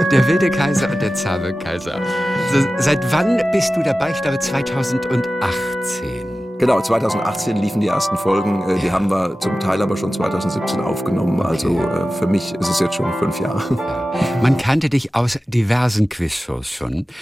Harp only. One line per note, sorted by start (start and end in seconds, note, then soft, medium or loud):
0.00 1.96 E2 soft
0.00 1.97 G3 soft
0.00 0.48 B3 soft
0.00 1.55 D4 soft
0.00 0.84 E4 soft
0.00 0.36 F#4 soft
0.37 1.16 F#4 soft
0.78 1.97 B4 soft
1.17 2.76 F#4 soft
1.56 1.97 D4 soft
1.94 4.49 F#2 soft
2.35 6.25 A3 soft
2.77 3.60 F#4 soft
3.20 4.44 A4 soft
3.61 4.43 F#4 soft
4.05 4.50 C#4 soft
4.42 7.11 B1 soft
4.42 7.11 B3 soft
4.42 7.12 D4 soft
4.42 8.28 F#4 soft
4.42 8.28 A4 soft
6.66 7.13 B4 soft
6.66 9.41 E5 soft
6.66 7.13 G5 soft
6.66 7.12 B5 soft
7.08 9.46 A1 soft
7.08 8.27 C5 soft
7.08 8.27 F#5 soft
7.08 8.28 A5 soft
7.08 8.26 C6 medium
7.87 10.21 D5 soft
7.87 9.40 G5 soft
7.87 11.81 B5 soft
7.87 8.54 D6 medium
8.27 9.46 F#4 soft
8.27 9.41 A4 soft
8.27 9.41 C5 soft
8.27 9.46 F#5 soft
8.27 10.20 A5 soft
8.27 9.45 C6 medium
9.41 10.64 G1 soft
9.41 10.58 E4 soft
9.41 10.61 G4 soft
9.41 10.21 A4 soft
9.41 10.60 C5 soft
9.41 10.60 E5 soft
9.41 10.60 G5 medium
10.21 10.64 A4 soft
10.21 10.64 D5 soft
10.21 10.63 F5 soft
10.21 10.63 A5 medium
10.59 11.82 C2 soft
10.59 13.02 E4 soft
10.59 13.03 G4 soft
10.59 13.01 C5 soft
10.59 14.14 E5 soft
10.63 12.62 G5 medium
11.77 14.12 F2 soft
11.77 13.77 A4 soft
11.77 12.62 D5 soft
11.77 13.02 F5 soft
11.77 13.02 A5 medium
12.62 13.78 D5 soft
12.62 14.13 G5 soft
12.62 14.62 B5 soft
12.62 13.27 D6 medium
13.02 14.18 E4 soft
13.02 14.14 G4 soft
13.02 14.14 C5 soft
13.02 13.77 F5 soft
13.02 13.76 A5 soft
13.02 14.17 C6 medium
13.77 14.62 A4 soft
13.77 14.62 D5 soft
13.77 14.62 F5 soft
13.77 14.62 A5 medium
14.13 14.62 F2 soft
14.13 14.62 G4 soft
14.13 14.62 C5 soft
14.13 14.62 G5 medium
14.18 14.62 E5 soft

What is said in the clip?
Der wilde Kaiser und der zahme Kaiser. So, seit wann bist du dabei? Ich glaube 2018. Genau, 2018 liefen die ersten Folgen. Äh, ja. Die haben wir zum Teil aber schon 2017 aufgenommen. Okay. Also äh, für mich ist es jetzt schon fünf Jahre. Ja. Man kannte dich aus diversen Quizshows schon.